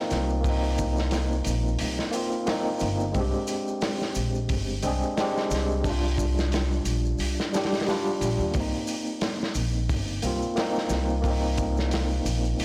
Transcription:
Already playing: A#3 C4 D#4 F4
0.11 C2, snare, open hi-hat, maracas
0.29 maracas
0.41 A#3, kick, open hi-hat
0.45 C4, maracas
0.50 D#4
0.64 maracas
0.78 kick, open hi-hat, maracas
0.97 snare, maracas
1.11 snare, open hi-hat, maracas
1.32 maracas
1.44 A#1, open hi-hat, maracas
1.68 maracas
1.79 C2, open hi-hat, maracas
1.99 snare, maracas
2.11 A#3 C4, open hi-hat, maracas
2.16 F4
2.32 maracas
2.46 A#3 C4, snare, open hi-hat, maracas
2.51 D#4
2.66 maracas
2.80 G1, open hi-hat, maracas
3.00 maracas
3.12 C2 G#3 C4, kick, open hi-hat, maracas
3.18 D4 G4
3.34 maracas
3.47 open hi-hat, maracas
3.68 maracas
3.81 snare, open hi-hat, maracas
4.00 snare, maracas
4.15 A#1, open hi-hat, maracas
4.35 maracas
4.49 G1, kick, open hi-hat, maracas
4.69 maracas
4.82 C2 G#3 C4 D4, open hi-hat, maracas
4.87 G#4
5.03 maracas
5.17 G#3 C4 D4, snare, open hi-hat, maracas
5.21 G4
5.37 snare, maracas
5.51 C2, snare, open hi-hat, maracas
5.70 maracas
5.81 G3, kick, maracas
5.85 D4, open hi-hat
5.90 F4
6.04 maracas
6.18 kick, open hi-hat, maracas
6.38 snare, maracas
6.52 snare, open hi-hat, maracas
6.72 maracas
6.85 A#1, open hi-hat, maracas
7.05 maracas
7.18 C2, open hi-hat, maracas
7.40 snare, maracas
7.53 G3 D4 G4, snare, open hi-hat, maracas
7.63 snare, open hi-hat
7.72 snare, open hi-hat, maracas
7.80 snare, open hi-hat
7.87 G3 D4, snare, open hi-hat, maracas
7.91 F4
8.06 maracas
8.21 A#1, open hi-hat, maracas
8.39 D#2, maracas
8.51 C2 A#3, kick, open hi-hat, maracas
8.56 C4
8.60 D#4
8.74 maracas
8.87 open hi-hat, maracas
9.06 maracas
9.21 snare, open hi-hat, maracas
9.41 snare, maracas
9.54 A#1, open hi-hat, maracas
9.73 maracas
9.89 G1, kick, open hi-hat, maracas
10.08 maracas
10.22 C2 A#3 C4, open hi-hat, maracas
10.27 F4
10.42 maracas
10.56 A#3 C4, snare, open hi-hat, maracas
10.60 D#4
10.75 snare, maracas
10.89 C2, snare, open hi-hat, maracas
11.09 maracas
11.21 A#3, kick, open hi-hat, maracas
11.26 C4
11.30 D#4
11.43 maracas
11.57 kick, open hi-hat, maracas
11.77 snare, maracas
11.91 snare, open hi-hat, maracas
12.11 maracas
12.26 A#1, open hi-hat, maracas
12.45 maracas
12.59 C2, open hi-hat, maracas

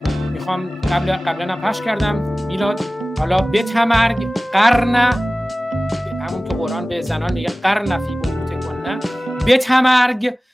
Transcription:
Already playing: D3 C4 E4 F4 C5 D5 E5 A5 E6
0.04 D2 D3 A3 C4 E4 F4 A4, kick, snare
0.82 D2 D3 A3 C4 E4 F4 A4, kick, snare, crash
1.65 B4
2.00 D2 D3 C4 D4 E4 F4, kick, closed hi-hat
2.04 A4 C#5
2.11 D5
2.38 muted clean electric guitar stroke, closed hi-hat
2.61 C4, muted fingered electric bass stroke
2.77 snare, closed hi-hat
3.01 B3
3.16 C2, muted clean electric guitar stroke, kick, closed hi-hat
3.21 B4
3.39 C4, kick
3.55 A3, closed hi-hat
3.94 B1, muted clean electric guitar stroke, kick, closed hi-hat
3.98 C5
4.18 B3
4.35 muted clean electric guitar stroke, snare, closed hi-hat
4.73 A1 A2 A3 C4 C#4 G4, kick, closed hi-hat
4.77 A#4
4.84 C5
4.95 C4
5.11 A1 A3, kick, closed hi-hat
5.16 E5
5.50 muted clean electric guitar stroke, closed hi-hat
5.72 G1 C4
5.89 snare, closed hi-hat
6.12 B3
6.28 A2 A3 C4 G4, muted clean electric guitar stroke, closed hi-hat
6.33 A4
6.51 A2 A3 C4 G4, kick
6.55 D5
6.68 A3, closed hi-hat
6.91 muted fingered electric bass stroke
7.06 A1, muted clean electric guitar stroke, closed hi-hat
7.29 B3, kick
7.46 muted clean electric guitar stroke, snare, closed hi-hat
7.86 D#1 C#4 C5, closed hi-hat
8.09 C4
8.23 E1 E3 B3 D4 E4 F#4 A4 E5 F#5 E6, kick, closed hi-hat
8.28 G4
8.62 muted clean electric guitar stroke, closed hi-hat
8.86 C#4, muted fingered electric bass stroke
9.01 B4, snare, closed hi-hat
9.26 B3
9.40 F#1, kick, closed hi-hat
9.44 muted clean electric guitar stroke

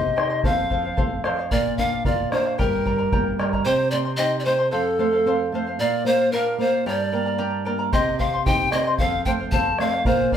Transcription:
Already playing: C3 G4 C5 D#5 G5 C6
0.16 D#4 C5 D#5 G5 C6, bombo rim
0.30 C5 D#5 C6
0.44 F2 A4 C5 F5, bombo low
0.70 F3 A4 C5 F5, bombo low
0.85 C5 F5
0.97 A3 A4 C5 F5, bombo low
1.24 F3 A4 C5 F5, bombo rim
1.39 C5 F5
1.51 A#2 A#4 D5 F5, bombo low
1.78 D4 A#4 D5 F5, bombo low
1.92 D5 F5
2.05 F4 A#4 D5 F5, bombo low
2.32 D4 A#4 C5 D5 F5, bombo rim
2.45 D5 F5
2.58 G2 G4 A#4 D5 G5 A#5, bombo low
2.85 G3 A#4 D5 G5 A#5, bombo low
2.98 A#4 D5 A#5
3.12 A#3 G4 A#4 D5 G5 A#5, bombo low
3.39 G3 A#4 D5 G5 A#5, bombo rim
3.53 A#4 D5 A#5, bombo low
3.65 C3 G4 C5 D#5 G5 C6
3.91 C4 C5 D5 D#5 G5 C6
4.05 C5 D#5 C6
4.17 D#4 G4 C5 D#5 G5 C6
4.40 D5
4.45 C4 C5 D#5 G5 C6
4.58 C5 D#5 C6
4.71 F2 A4 C5 F5
4.99 A3 A4 C5 F5
5.13 C5 F5
5.26 C4 A4 C5 F5
5.52 A3 A4 C5 F5
5.67 C5 F5
5.79 A#2 A#4 D5 F5
6.05 A#3 A#4 C5 D5 F5
6.21 D5 F5
6.32 D4 A#4 D5 F5
6.58 A#3 A#4 C5 D5 F5
6.73 D5 F5
6.86 G2 G4 A#4 D5 G5 A#5
7.12 A#3 A#4 D5 G5 A#5
7.26 A#4 D5 A#5
7.38 D4 G4 A#4 D5 G5 A#5
7.65 A#3 A#4 D5 G5 A#5
7.79 A#4 D5 A#5
7.92 C3 G4 C5 D#5 G5 C6, bombo low
8.19 C4 C5 D#5 F5 G5 C6, bombo low
8.33 C5 D#5 C6
8.46 D#4 G4 C5 D#5 G5 C6, bombo low
8.72 C4 C5 D#5 G5 C6, bombo rim
8.86 C5 D#5 C6
8.98 F2 A4 C5 F5, bombo low
9.25 A3 A4 C5 F5 G5, bombo low
9.39 C5 F5
9.52 C4 A4 C5 F5 A5, bombo low
9.79 A3 A4 C5 F5, bombo rim
9.93 C5 F5
10.05 A#2 A#4 C5 D5 F5, bombo low
10.31 D4 A#4 D5 F5, bombo low

